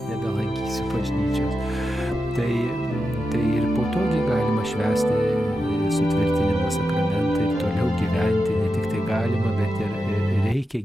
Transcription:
Already playing: C3 G3 C4 E4 G4 C5
0.00 C2 C3 E4 G4 C5 G5
0.30 G3
0.48 A4
0.64 C4
0.97 D4 E4 A4 E5
1.30 G4
1.48 E4
1.62 C5
1.95 F4 G4 E5
2.26 C5
2.43 E4
2.59 E4
2.89 D2 D3 D4 F4 B4 D5
3.20 D4
3.36 A4
3.50 B3
3.79 B3 F4
4.08 G4
4.24 G4
4.37 B4
4.67 B3 A4 F5
4.97 B4
5.26 F4
5.56 E1 E2 D4 G4 G5
5.88 E3
6.04 B4
6.20 C4
6.53 C4 E4 G4
6.87 G4
7.06 D4
7.20 C5
7.53 F1 F2 C4 A4 C5 F5
7.86 A3
8.05 A3
8.20 D4 A4
8.53 G1 G2 A3 G4 C5 E5
8.87 E3
9.22 G3
9.57 G3 E4 A4
9.94 C5
10.35 G4

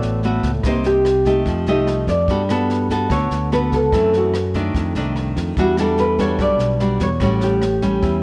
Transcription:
Already playing: A2 A3 B3 F#4 D5
0.02 A1, snare
0.23 A3 B3 F#4, snare
0.43 C#2, kick, snare
0.63 C2 C3 A#3 D#4 G4, kick, cross-stick, snare
0.68 C5
0.84 G4, snare
1.05 cross-stick, snare
1.25 A3 D#4 G4, kick, snare
1.46 F2 F3, kick, snare
1.66 C2 A3 D#4 G4 D#5, snare
1.87 cross-stick, snare
2.07 F2 D5, kick, snare
2.28 G2 G3 B3 F#4 A4, kick, snare
2.49 B3 F#4 A4, cross-stick, snare
2.70 snare
2.90 B3 F#4 A4, kick, snare
3.10 D2 D3 C#5, kick, cross-stick, snare
3.31 D2, snare
3.52 B3 F#4 A4 B4, snare
3.72 C#2 A4, kick, snare
3.92 F#2 E3 A3 C4, kick, cross-stick, snare
4.13 F#4, snare
4.34 cross-stick, snare
4.54 D#3 A3 D4, kick, snare
4.75 F2, kick, snare
4.95 C2 D#3 A3 D4, snare
5.16 cross-stick, snare
5.36 F2, kick, snare
5.57 E2 E3 G3 D4 F#4, kick, snare
5.77 G3 D4 F#4 A4, cross-stick, snare
5.98 B4, snare
6.18 G3 D4 F#4 C#5, kick, snare
6.39 B1 B2 D5, kick, cross-stick, snare
6.59 B1, snare
6.80 G3 D4 F#4, snare
7.00 E2 C#5, kick, snare
7.20 A1 A2 G3 C#4 F#4, kick, cross-stick, snare
7.41 G4, snare
7.62 cross-stick, snare
7.82 G3 C#4, kick, snare
8.02 E2 E3, kick, snare

